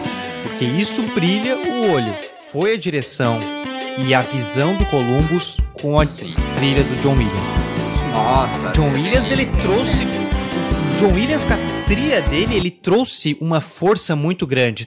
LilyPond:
<<
  \new Staff \with { instrumentName = "Overdriven electric guitar" } { \time 4/4 \key d \mixolydian \tempo 4 = 152 r1 | r1 | r1 | r1 |
r8 <a d' fis' a'>8 <a d' fis' a'>8 r4 <a d' fis' a'>8 <a d' fis' a'>8 r8 | r8 <a d' fis' a'>8 <a d' fis' a'>8 r4 <a d' fis' a'>8 <a d' fis' a'>8 r8 | r8 <e g c' e'>8 <e g c' e'>8 r4 <e g c' e'>8 <e g c' e'>8 r8 | r8 <e a cis' e'>8 <e a cis' e'>8 r4 <e a cis' e'>8 <e a cis' e'>8 r8 | }
  \new Staff \with { instrumentName = "Lead electric guitar" } { \time 4/4 \key d \mixolydian b4 a4 a8 b8 c'8 d'8 | fis'4. r2 r8 | d'4 c'4 c'8 d'4 e'8 | g'4. r2 r8 |
b4 a4 a8 b4 d'8 | fis'4. r2 r8 | d'4 c'8 d'8 c'8 c'8 d'4 | cis'2. r4 | }
  \new Staff \with { instrumentName = "Overdriven electric guitar" } { \time 4/4 \key d \mixolydian r1 | r1 | r1 | r1 |
d8 a8 a8 b8 a8 d8 a8 b8 | d8 a8 a8 b8 a8 d8 a8 c8 | c8 e8 g8 d'8 g8 e8 g8 d'8 | a,8 e8 a8 cis'8 a8 e8 a8 cis'8 | }
  \new Staff \with { instrumentName = "Fingered electric bass" } { \clef bass \time 4/4 \key d \mixolydian r1 | r1 | r1 | r1 |
d,8 b,16 d,8 r16 a,,16 r16 a,,16 r16 a,,4. | d8 d16 a,,8. d,16 r16 d,8 r8. d,16 c,16 a,,16 | c,8 a,16 c,8 r16 g,16 r16 g,16 r16 g,4. | a,,8 a,16 e,8. a,,16 r16 a,,8 r8. a,,16 a,,16 cis,16 | }
  \new DrumStaff \with { instrumentName = "Drums" } \drummode { \time 4/4 cymc8 hh8 r8 hh8 r8 hh8 r8 hh8 | r8 hh8 r8 hh8 r8 hh8 r8 hh8 | r8 hh8 r8 hh8 r8 hh8 r8 hh8 | bd8 hh8 <bd sn>8 hh8 bd8 hh8 <bd sn>8 hh16 sn16 |
bd8 hh8 <bd sn>8 hh8 bd8 hh8 <bd sn>8 <hh sn>8 | bd8 hh8 <bd sn>8 hh8 bd8 hh8 <bd sn>8 <hh sn>8 | bd8 hh8 <bd sn>8 hh8 bd8 hh8 <bd sn>8 <hh sn>16 sn16 | bd8 hh8 <bd sn>8 hh8 <bd tommh>4 bd8 tomfh8 | }
>>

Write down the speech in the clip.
Uhum. Porque isso brilha o olho. Foi a direção e a visão do Columbus com a Sim. trilha do John Williams. Nossa. John bem, Williams, ele trouxe. O John Williams, com a trilha dele, ele trouxe uma força muito grande.